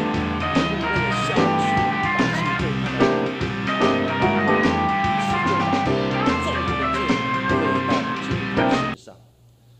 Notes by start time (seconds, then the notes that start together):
Already playing: A3 B3 D4 F4 G4
0.00 G2 D3
0.13 E2 G2 D3, kick, snare, ride
0.40 G2 D3 D#5, ride
0.53 D2 G2 E3, snare, ride
0.80 G2 D3 A#4, ride
0.95 B1 G2 D3, kick, ride
1.11 D#5
1.21 G2 D3, snare, ride
1.35 G1 G2 E3 A3 B3 D4 F4 G4, snare, ride
1.39 G4
1.61 G2 D3, ride
1.76 A1 G2 D3, kick, snare, ride
1.91 G4
2.02 G2 D3 F4, kick, ride
2.18 B1 G2 E3, snare, ride
2.33 F4
2.44 G2 D3, ride
2.59 C2 C3 G3, kick, ride
2.84 C3 G3, snare, ride
2.99 A1 C3 A3 A#3 C4 D4 E4 G4, snare, ride
3.25 C3 G3, muted fingered electric bass stroke, ride
3.40 A#1 C3 G3, kick, snare, ride
3.66 C3 G3 D#5, muted fingered electric bass stroke, snare, ride
3.80 G1 C3 A3 A#3 C4 D4 E4 G4, snare, ride
4.07 C3 G3 A#4, ride
4.20 G2 D3 G#3 A#3 C#4 E4 F#4, kick, ride
4.37 D#5
4.46 G2 D3 A3 B3 D4 F4 G4, ride
4.62 F2 G2 E3 G4, snare, ride
4.88 G2 D3, ride
5.02 G2 A2 D3, kick, ride
5.19 G4
5.29 G2 D3, kick, ride
5.33 F4
5.43 G2 E3, snare
5.59 G4, snare
5.69 G2 D3, snare
5.85 C2 C3 G3 A#3 C4 D4 E4 G4, kick, crash
6.10 C3 G3, ride
6.15 A4
6.26 E2 C3 A3 C5, snare, ride
6.52 C3 G3, ride
6.56 D5
6.67 D2 C3 G3, kick, ride
6.83 E5
6.93 C3 G3 C5, snare, ride
7.08 A#1 C3 A3, snare, ride
7.33 C3 G3, ride
7.49 G1 C3 G3 A#3 C4 D4 E4 G4, kick, ride
7.74 C3 G3, ride
7.89 A1 C3 A3, snare, ride
8.14 C3 G3, ride
8.29 A#1 C3 G3, kick, ride
8.55 C3 G3 A#3 C4 D4 E4 A#4, kick, ride
8.60 G5
8.70 C2 C3 A3 D#5, snare, ride